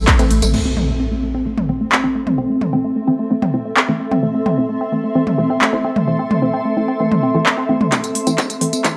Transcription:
Already playing: ambient pad C4 A4 E5 E6
0.08 synth arpeggio sound B3, kick, clap, closed hi-hat, ride, tambourine
0.19 synth stab E3 A3 C4, synth arpeggio sound A4, closed hi-hat, ride, tambourine
0.31 sub bass A1, synth arpeggio sound A3, open hi-hat, ride
0.42 sub bass A1, synth arpeggio sound A4, closed hi-hat, mid tom, ride, tambourine
0.53 synth stab E3 A3 C4, synth arpeggio sound A3, ambient pad C4, crash, impact
0.65 synth arpeggio sound C4
0.77 synth arpeggio sound A3, mid tom
0.88 synth stab E3 A3 C4, synth arpeggio sound A3
1.00 synth arpeggio sound C4
1.10 synth arpeggio sound A3, ambient pad A4
1.23 synth stab E3 A3 C4, synth arpeggio sound A3
1.35 synth arpeggio sound C4
1.46 synth stab E3 A3 C4, synth arpeggio sound A3
1.58 synth arpeggio sound A3, mid tom
1.63 ambient pad E5
1.69 synth stab E3 A3 C4, synth arpeggio sound C4
1.81 synth arpeggio sound A3
1.92 synth arpeggio sound A3, clap
2.04 synth stab E3 A3 C4, synth arpeggio sound C4
2.15 synth arpeggio sound A3
2.27 synth arpeggio sound A3, mid tom
2.38 synth stab E3 A3 C4, synth arpeggio sound C4
2.50 synth arpeggio sound A3
2.61 synth arpeggio sound A3, ambient pad C6, mid tom
2.73 synth stab E3 A3 C4, synth arpeggio sound C4
2.84 synth arpeggio sound A3
2.96 synth arpeggio sound A3
3.07 synth stab E3 A3 C4, synth arpeggio sound C4
3.19 synth arpeggio sound A3
3.30 synth stab E3 A3 C4, synth arpeggio sound A3
3.42 synth arpeggio sound C4, mid tom
3.54 synth stab E3 A3 C4, synth arpeggio sound A3
3.65 synth arpeggio sound A3
3.77 synth arpeggio sound C4, clap
3.88 synth stab E3 A3 C4, synth arpeggio sound A3
4.00 synth arpeggio sound A3
4.11 synth arpeggio sound C4, mid tom
4.23 synth stab E3 A3 C4, synth arpeggio sound A3
4.35 synth arpeggio sound A3
4.46 synth arpeggio sound C4, mid tom
4.58 synth stab E3 A3 C4, synth arpeggio sound A3
4.69 synth arpeggio sound A3
4.81 synth arpeggio sound C4
4.92 synth stab E3 A3 C4, synth arpeggio sound A3
5.04 synth arpeggio sound A3
5.15 synth stab E3 A3 C4, synth arpeggio sound C4
5.27 synth arpeggio sound A3, mid tom
5.38 synth stab E3 A3 C4, synth arpeggio sound A3
5.50 synth arpeggio sound C4
5.61 synth arpeggio sound A3, clap
5.73 synth stab E3 A3 C4, synth arpeggio sound A3
5.84 synth arpeggio sound C4
5.96 synth arpeggio sound A3, mid tom
6.08 synth stab E3 A3 C4, synth arpeggio sound A3
6.19 synth arpeggio sound C4
6.31 synth arpeggio sound A3, mid tom
6.42 synth stab E3 A3 C4, synth arpeggio sound A3
6.54 synth arpeggio sound C4
6.65 synth arpeggio sound A3
6.77 synth stab E3 A3 C4, synth arpeggio sound A3
6.88 synth arpeggio sound C4
7.00 synth stab E3 A3 C4, synth arpeggio sound A3
7.11 synth arpeggio sound A3, mid tom
7.23 synth arpeggio sound C4
7.35 synth stab E3 A3 C4, synth arpeggio sound A3
7.46 synth arpeggio sound A3, clap
7.58 synth arpeggio sound C4
7.69 synth stab E3 A3 C4, synth arpeggio sound A3
7.81 synth arpeggio sound A3, mid tom
7.92 synth stab E3 A3 C4, synth arpeggio sound A3, kick, clap, closed hi-hat, tambourine
8.04 synth arpeggio sound C4, closed hi-hat, tambourine
8.15 synth arpeggio sound A3, open hi-hat
8.27 synth stab E3 A3 C4, synth arpeggio sound A3, closed hi-hat, tambourine
8.38 synth arpeggio sound C4, kick, clap, closed hi-hat, tambourine
8.50 synth arpeggio sound A3, closed hi-hat, tambourine
8.61 synth stab E3 A3 C4, synth arpeggio sound A3, open hi-hat
8.73 synth arpeggio sound C4, closed hi-hat, tambourine
8.84 synth stab E3 A3 C4, synth arpeggio sound A3, kick, clap, closed hi-hat, tambourine

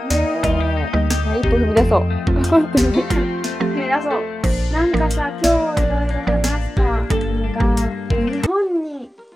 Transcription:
Already playing: ambient pad A#3 D#5 G5 D#6, clean electric guitar A#3 G4
0.10 fm bass D#2, clean electric guitar D#4, marimba D5, snare
0.43 fm bass D#2, synth pluck G3 A#3 D#4 A#4, clean electric guitar F4, marimba D#5, kick, closed hi-hat
0.60 clean electric guitar G4
0.77 clean electric guitar D#4
0.93 fm bass D2, synth pluck G3 A#3 D#4 A#4, marimba D#5
1.10 clean electric guitar G4, cross-stick, snare, closed hi-hat
1.43 fm bass D#2, clean electric guitar D#4, marimba G4, kick
1.77 clean electric guitar F2 C4, fm bass F2, synth pluck F3 A3 C4 A4, marimba A4, ambient pad A4 C5 F5 C6, kick, closed hi-hat
2.10 clean electric guitar A3
2.27 fm bass F2, synth pluck F3 A3 C4 A4, marimba F4, kick
2.44 clean electric guitar F3, closed hi-hat
2.77 fm bass D#2, clean electric guitar G3, marimba G4, kick, snare
2.94 clean electric guitar A3
3.10 synth pluck F3 A3 C4 A4, clean electric guitar C4, marimba F4, kick, closed hi-hat
3.44 clean electric guitar A3, snare
3.60 synth pluck F3 A3 C4 A4, marimba G4
3.77 clean electric guitar C4
4.10 clean electric guitar A3, marimba A4
4.43 fm bass A#1, synth pluck F3 A#3 D4 A#4, clean electric guitar D4, marimba C5, kick, closed hi-hat, crash
4.77 clean electric guitar A#3
4.93 fm bass A1, synth pluck F3 A#3 D4 A#4, marimba A#4
5.10 clean electric guitar F3, closed hi-hat
5.44 fm bass A#1, clean electric guitar A#3, marimba D5, snare
5.77 fm bass A#1, synth pluck F3 A#3 D4 A#4, clean electric guitar D4, marimba D5, kick, closed hi-hat
6.10 clean electric guitar A#3
6.27 fm bass A1, synth pluck F3 A#3 D4 A#4, marimba D5
6.44 clean electric guitar D4, cross-stick, snare, closed hi-hat
6.77 fm bass A#1, clean electric guitar A#3, marimba G4, kick
7.10 fm bass G1, clean electric guitar G2 A4, synth pluck G3 A#3 D4 A4, marimba A4, kick, closed hi-hat
7.44 clean electric guitar D4
7.60 fm bass A1, synth pluck G3 A#3 D4 A4, marimba G4, kick
7.77 clean electric guitar A#3, closed hi-hat
8.10 fm bass G1, clean electric guitar C4, marimba A#4, kick
8.27 clean electric guitar D4
8.43 synth pluck G3

